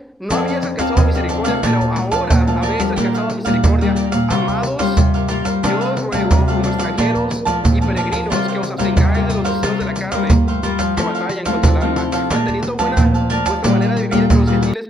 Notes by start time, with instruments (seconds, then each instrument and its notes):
0.30 nylon-string guitar F2 F3 C4 D4 A4, cavaquinho D4 A4 D5 F5, pandeiro, shaker, surdo
0.48 cavaquinho A4 D5 F5, pandeiro, shaker
0.63 muted cavaquinho stroke, pandeiro
0.79 nylon-string guitar F2 C4 D4 A4, cavaquinho A4 D5 F5, pandeiro, shaker, surdo
0.97 nylon-string guitar F2 C3, pandeiro, shaker, surdo
1.14 nylon-string guitar C4 D4 A4, cavaquinho A4 D5 F5, pandeiro, shaker
1.29 cavaquinho D4 A4 D5 F5, pandeiro, shaker
1.44 nylon-string guitar C3 A3 D4 F4, cavaquinho A4 D5 F5, pandeiro, shaker
1.63 nylon-string guitar A#2, cavaquinho A#4 D5 F5 A5, pandeiro, shaker, surdo
1.81 pandeiro, shaker, surdo
1.96 nylon-string guitar A3 D4 F4, muted cavaquinho stroke, pandeiro
2.11 nylon-string guitar F3, cavaquinho D5 F5 A5, pandeiro, shaker, surdo
2.30 nylon-string guitar A#2 F3, pandeiro, shaker, surdo
2.47 nylon-string guitar A3 D4 F4, cavaquinho D5 F5 A5, pandeiro, shaker
2.62 cavaquinho A#4 D5 F5 A5, pandeiro
2.78 nylon-string guitar F3 G3 D4 F4, cavaquinho D5 F5 A5, pandeiro, shaker, surdo
2.96 nylon-string guitar A#2, cavaquinho G4 A#4 D5 F5, pandeiro, shaker, surdo
3.14 cavaquinho A#4 D5 F5, pandeiro, shaker
3.30 muted cavaquinho stroke, pandeiro
3.45 nylon-string guitar A#2 G3 D4 F4, cavaquinho A#4 D5 F5, pandeiro, shaker, surdo
3.64 nylon-string guitar A#2, pandeiro, shaker, surdo
3.81 nylon-string guitar G3 D4 F4, cavaquinho A#4 D5 F5, pandeiro, shaker
3.96 cavaquinho G4 A#4 D5 F5, pandeiro, shaker
4.12 nylon-string guitar A#2, cavaquinho A#4 D5 F5, pandeiro, shaker
4.30 nylon-string guitar C3 G3 A#3 F4, cavaquinho F4 A#4 C5 F5, pandeiro, shaker, surdo
4.48 pandeiro, shaker, surdo
4.63 muted cavaquinho stroke, pandeiro
4.79 nylon-string guitar G3 A#3 F4, cavaquinho A#4 C5 F5, pandeiro, shaker, surdo
4.97 nylon-string guitar G2 C3, pandeiro, shaker, surdo
5.14 cavaquinho A#4 C5 F5, pandeiro, shaker
5.29 nylon-string guitar G3 A#3 F4, cavaquinho F4 A#4 C5 F5, pandeiro, shaker
5.45 nylon-string guitar G3, cavaquinho A#4 C5 F5, pandeiro, shaker, surdo
5.63 nylon-string guitar C3 G3 A3 D4, cavaquinho D4 A4 D5 F5, pandeiro, shaker, surdo
5.81 cavaquinho A4 D5 F5, pandeiro, shaker
5.96 muted cavaquinho stroke, pandeiro
6.12 nylon-string guitar C3 G3 A3 D4, cavaquinho A4 D5 F5, pandeiro, shaker, surdo
6.31 nylon-string guitar C3, pandeiro, shaker, surdo
6.48 nylon-string guitar G3 A3 D4, cavaquinho A4 D5 F5, pandeiro, shaker
6.63 cavaquinho D4 A4 D5 F5, pandeiro, shaker
6.78 nylon-string guitar F3, cavaquinho A4 D5 F5, pandeiro, shaker
6.97 nylon-string guitar A#2 F3 D4, cavaquinho A#4 D5 F5 A5, pandeiro, shaker, surdo
7.15 pandeiro, shaker, surdo
7.30 muted cavaquinho stroke, pandeiro
7.45 nylon-string guitar F3 A3 D4, cavaquinho D5 F5 A5, pandeiro, shaker, surdo
7.64 nylon-string guitar F2 A#2, pandeiro, shaker, surdo
7.81 nylon-string guitar F3 A3 D4, cavaquinho D5 F5 A5, pandeiro, shaker
7.96 cavaquinho A#4 D5 F5 A5, pandeiro, surdo
8.11 nylon-string guitar F3, cavaquinho D5 F5 A5, pandeiro, shaker, surdo
8.30 nylon-string guitar C3 G3 A#3 F4, cavaquinho F4 A#4 C5 F5, pandeiro, shaker, surdo
8.48 cavaquinho A#4 C5 F5, pandeiro, shaker
8.63 muted cavaquinho stroke, pandeiro, shaker
8.78 nylon-string guitar C3 G3 A#3 F4, cavaquinho A#4 C5 F5, pandeiro, shaker, surdo
8.97 nylon-string guitar G2 C3, pandeiro, shaker, surdo
9.14 nylon-string guitar G3 A#3 F4, cavaquinho A#4 C5 F5, pandeiro, shaker
9.29 cavaquinho F4 A#4 C5 F5, pandeiro, shaker
9.45 nylon-string guitar G3, cavaquinho A#4 C5 F5, pandeiro, shaker
9.63 nylon-string guitar C3 G3 A#3 F4, cavaquinho F4 A#4 C5 F5, pandeiro, shaker, surdo
9.80 pandeiro, shaker, surdo
9.96 muted cavaquinho stroke, pandeiro, shaker
10.11 nylon-string guitar G3 A#3 F4, cavaquinho A#4 C5 F5, pandeiro, shaker, surdo
10.30 nylon-string guitar G2 A#3, pandeiro, shaker, surdo
10.47 nylon-string guitar A3, cavaquinho A#4 C5 F5, pandeiro, shaker
10.63 nylon-string guitar G3 A#3 F4, cavaquinho F4 A#4 C5 F5, pandeiro, shaker, surdo
10.79 nylon-string guitar F3, cavaquinho A#4 C5 F5, pandeiro, shaker, surdo
10.97 nylon-string guitar F3 A3 C4 E4, cavaquinho E4 A4 C5 F5, pandeiro, shaker, surdo
11.15 cavaquinho A4 C5 F5, pandeiro, shaker
11.29 muted cavaquinho stroke, pandeiro
11.46 nylon-string guitar F3 A3 C4 E4, cavaquinho A4 C5 F5, pandeiro, shaker, surdo
11.63 nylon-string guitar C3 F3, pandeiro, shaker, surdo
11.81 nylon-string guitar A3 C4 E4, cavaquinho A4 C5 F5, pandeiro, shaker
11.96 cavaquinho E4 A4 C5 F5, pandeiro
12.12 nylon-string guitar F3, cavaquinho A4 C5 F5, pandeiro, shaker
12.30 nylon-string guitar A#2 D4 F4, cavaquinho A#4 D5 F5 A5, pandeiro, shaker, surdo
12.48 pandeiro, shaker, surdo
12.63 muted cavaquinho stroke, pandeiro
12.79 nylon-string guitar F3 A3 D4 F4, cavaquinho D5 F5 A5, pandeiro, shaker, surdo
12.97 nylon-string guitar A#2 F3, pandeiro, shaker, surdo
13.14 cavaquinho D5 F5 A5, pandeiro, shaker
13.30 nylon-string guitar A3 D4 F4, cavaquinho A#4 D5 F5 A5, pandeiro
13.46 nylon-string guitar F3, cavaquinho D5 F5 A5, pandeiro, shaker, surdo
13.64 nylon-string guitar A#2 G3 D4 F4, cavaquinho G4 A#4 D5 F5, pandeiro, shaker, surdo
13.81 cavaquinho A#4 D5 F5, pandeiro, shaker
13.96 muted cavaquinho stroke, pandeiro
14.11 nylon-string guitar A#2 G3 D4 F4, cavaquinho A#4 D5 F5, pandeiro, shaker, surdo
14.30 nylon-string guitar A#2, pandeiro, shaker, surdo
14.47 nylon-string guitar G3 D4 F4, cavaquinho A#4 D5 F5, pandeiro, shaker
14.62 cavaquinho G4 A#4 D5 F5, pandeiro, shaker